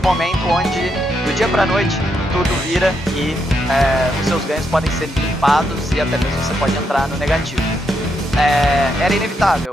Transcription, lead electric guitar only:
0.05 0.34 C#6 loud
0.34 0.49 B5 loud
0.49 0.64 G#5 medium
0.65 0.80 F#5 medium
0.80 0.95 E5 loud
0.96 1.11 C#5 loud
1.11 1.25 B4 loud
1.25 1.40 G#4 loud
1.42 1.56 F#4 loud
1.58 1.86 E4 loud

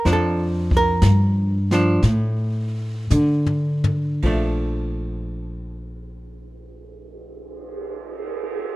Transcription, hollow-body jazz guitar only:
0.05 1.57 F3 medium
0.05 1.58 D4 medium
0.13 0.73 A4 medium
0.77 2.02 A#4 loud
1.72 2.01 F3 medium
1.72 2.01 D4 medium
4.23 8.67 F3 medium
4.23 8.69 A3 medium
4.23 8.70 D4 medium

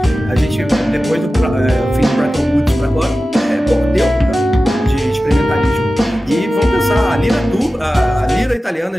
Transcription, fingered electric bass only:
0.04 0.59 F1 medium
0.70 0.97 G1 loud
1.35 1.80 G1 medium
1.90 2.00 A#1 medium
2.35 2.67 E1 medium
2.67 3.22 A1 medium
3.66 4.21 B1 loud
4.53 4.63 A1 medium
4.98 5.26 F#1 medium
5.31 5.86 F1 medium
5.97 6.25 G1 medium
6.62 7.08 G1 medium
7.17 7.27 A#1 medium
7.29 7.46 A1 medium
7.61 7.79 F1 medium
7.82 7.93 E1 medium
7.95 8.50 A1 medium

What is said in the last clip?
A gente, depois do é, fim do Bretton Woods para agora, é pouco tempo, tá? De experimentalismo. E vamos pensar, a lira tur, a, a, lira italiana